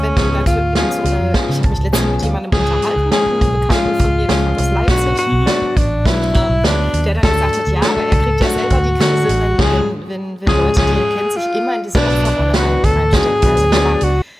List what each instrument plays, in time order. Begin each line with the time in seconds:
Already playing: fingered electric bass D2, tenor saxophone C#4
0.17 fingered electric bass C#2, grand piano F3 B3 C#4 G#4, kick, snare, closed hi-hat
0.46 fingered electric bass D2, tenor saxophone F4, kick, closed hi-hat
0.75 grand piano F3 B3 C#4 G#4, tenor saxophone F4, snare, closed hi-hat
1.04 fingered electric bass C#2, closed hi-hat
1.20 fingered electric bass F2
1.34 grand piano F3 B3 C#4 G#4, kick, snare, closed hi-hat
1.49 fingered electric bass C#3, snare
1.63 fingered electric bass C#2, grand piano A5, kick, closed hi-hat
1.78 fingered electric bass C#2
1.93 fingered electric bass B1, grand piano F3 B3 C#4 G#4 G#5, snare, closed hi-hat
2.22 fingered electric bass D2, grand piano F5, closed hi-hat
2.52 fingered electric bass C#2, grand piano F3 G#3 C#4 G#4, tenor saxophone G#4, kick, snare, crash
2.82 closed hi-hat
2.96 fingered electric bass C#2
3.12 grand piano F3 G#3 C#4 G#4, tenor saxophone G#4, snare, closed hi-hat
3.26 muted fingered electric bass stroke
3.41 fingered electric bass B1, kick, closed hi-hat
3.70 grand piano F3 G#3 C#4 G#4, tenor saxophone F4, kick, snare, closed hi-hat
3.85 muted fingered electric bass stroke
3.99 fingered electric bass C#2, kick, closed hi-hat
4.28 fingered electric bass C#2, grand piano F3 G#3 C#4 G#4, tenor saxophone F4, snare, closed hi-hat
4.58 fingered electric bass C2, closed hi-hat
4.87 fingered electric bass B1, grand piano F#3 B3 D4 B4, tenor saxophone F#4, kick, snare, closed hi-hat
5.17 tenor saxophone F#4, closed hi-hat
5.32 fingered electric bass B1
5.46 grand piano F#3 B3 D4 D5, snare, closed hi-hat
5.62 muted fingered electric bass stroke
5.77 fingered electric bass A1, tenor saxophone D4, kick, closed hi-hat
6.05 fingered electric bass B1, grand piano F#3 B3 D4 B4, tenor saxophone E4, kick, snare, closed hi-hat
6.21 snare
6.34 kick, closed hi-hat
6.49 fingered electric bass B1
6.63 fingered electric bass D2, grand piano F#3 B3 D4 B4, tenor saxophone D4, snare, closed hi-hat
6.93 fingered electric bass D#2, closed hi-hat
7.23 fingered electric bass D2, grand piano F#3 A3 D4 A4, tenor saxophone A4, kick, snare, closed hi-hat
7.53 closed hi-hat
7.67 fingered electric bass D2
7.76 tenor saxophone G#4
7.82 grand piano F#3 A3 D4 A4, tenor saxophone A4, snare, closed hi-hat
7.96 muted fingered electric bass stroke
8.12 fingered electric bass C#2, kick, closed hi-hat
8.41 grand piano F#3 A3 D4 A4, tenor saxophone F#4, kick, snare, closed hi-hat
8.56 muted fingered electric bass stroke, snare
8.70 fingered electric bass D2, kick, closed hi-hat
9.00 fingered electric bass D3, grand piano F#3 A3 D4 A4, tenor saxophone F#4, snare, closed hi-hat
9.29 fingered electric bass A1, closed hi-hat
9.58 fingered electric bass C#2, grand piano F3 G#3 C#4 G#4, tenor saxophone G#4, kick, snare, crash
10.47 fingered electric bass C#2, grand piano F3 G#3 C#4 G#4, tenor saxophone G#4, kick, snare
10.76 fingered electric bass C#2, grand piano F3 G#3 C#4 G#4, tenor saxophone G#4, kick, snare, crash
11.37 tenor saxophone F4
11.95 fingered electric bass B1, grand piano F#3 B3 D4 B4, tenor saxophone D4, kick, snare, crash
12.10 closed hi-hat
12.25 closed hi-hat
12.39 fingered electric bass C#2
12.54 grand piano F#3 B3 D4 B4, tenor saxophone F#4, snare, closed hi-hat
12.84 fingered electric bass D2, tenor saxophone A4, kick, closed hi-hat
13.13 grand piano F#3 B3 D4 F#4, tenor saxophone G#4, kick, snare, closed hi-hat
13.42 fingered electric bass B1, grand piano F#3 B3 D4 B4, kick, closed hi-hat
13.57 fingered electric bass D2, closed hi-hat
13.72 grand piano F#3 B3 D4 D5, snare, closed hi-hat
14.01 fingered electric bass C#2, tenor saxophone F#4, closed hi-hat